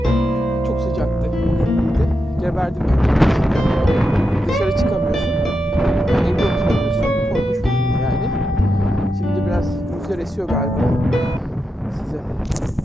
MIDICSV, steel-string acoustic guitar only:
0, 0, Header, 1, 2, 480
1, 0, Start_track
1, 0, Tempo, 632911
1, 30, Time_signature, 12, 3, 24, 8
1, 8623, End_track
2, 0, Start_track
2, 0, Title_t, "Steel-string acoustic guitar"
2, 0, Program_c, 0, 25
2, 34, Note_on_c, 0, 72, 98
2, 39, Note_on_c, 0, 48, 85
2, 45, Note_on_c, 0, 55, 56
2, 50, Note_on_c, 0, 58, 54
2, 58, Note_on_c, 0, 64, 52
2, 466, Note_off_c, 0, 48, 0
2, 757, Note_off_c, 0, 55, 0
2, 760, Note_on_c, 0, 55, 62
2, 997, Note_off_c, 0, 64, 0
2, 1006, Note_on_c, 0, 64, 45
2, 1187, Note_off_c, 0, 55, 0
2, 1240, Note_off_c, 0, 58, 0
2, 1256, Note_on_c, 0, 58, 47
2, 1472, Note_off_c, 0, 72, 0
2, 1475, Note_on_c, 0, 48, 67
2, 1904, Note_off_c, 0, 48, 0
2, 2186, Note_on_c, 0, 55, 66
2, 2434, Note_off_c, 0, 64, 0
2, 2443, Note_on_c, 0, 64, 49
2, 2620, Note_off_c, 0, 55, 0
2, 2695, Note_on_c, 0, 72, 99
2, 2887, Note_off_c, 0, 64, 0
2, 2913, Note_on_c, 0, 43, 80
2, 2922, Note_off_c, 0, 72, 0
2, 2923, Note_off_c, 0, 58, 0
2, 2936, Note_on_c, 0, 71, 96
2, 3343, Note_off_c, 0, 43, 0
2, 3400, Note_off_c, 0, 71, 0
2, 3403, Note_on_c, 0, 74, 104
2, 3628, Note_on_c, 0, 59, 59
2, 3876, Note_off_c, 0, 74, 0
2, 3897, Note_on_c, 0, 74, 106
2, 4061, Note_off_c, 0, 59, 0
2, 4123, Note_off_c, 0, 74, 0
2, 4135, Note_on_c, 0, 74, 98
2, 4342, Note_on_c, 0, 43, 67
2, 4602, Note_off_c, 0, 74, 0
2, 4607, Note_on_c, 0, 71, 92
2, 4778, Note_off_c, 0, 43, 0
2, 4839, Note_off_c, 0, 71, 0
2, 4842, Note_on_c, 0, 74, 97
2, 5067, Note_on_c, 0, 59, 73
2, 5070, Note_off_c, 0, 74, 0
2, 5079, Note_on_c, 0, 74, 104
2, 5315, Note_off_c, 0, 74, 0
2, 5328, Note_on_c, 0, 73, 96
2, 5501, Note_off_c, 0, 59, 0
2, 5559, Note_off_c, 0, 73, 0
2, 5574, Note_on_c, 0, 71, 85
2, 5695, Note_off_c, 0, 71, 0
2, 5791, Note_on_c, 0, 43, 81
2, 5803, Note_on_c, 0, 67, 80
2, 6223, Note_off_c, 0, 43, 0
2, 6514, Note_on_c, 0, 59, 62
2, 6945, Note_off_c, 0, 59, 0
2, 6997, Note_on_c, 0, 62, 44
2, 7232, Note_on_c, 0, 43, 65
2, 7237, Note_off_c, 0, 67, 0
2, 7664, Note_off_c, 0, 43, 0
2, 7950, Note_on_c, 0, 45, 64
2, 8187, Note_off_c, 0, 45, 0
2, 8190, Note_on_c, 0, 47, 62
2, 8431, Note_off_c, 0, 47, 0
2, 8432, Note_on_c, 0, 48, 56
2, 8438, Note_on_c, 0, 71, 98
2, 8623, Note_off_c, 0, 48, 0
2, 8623, Note_off_c, 0, 62, 0
2, 8623, Note_off_c, 0, 71, 0
2, 8623, End_track
0, 0, End_of_file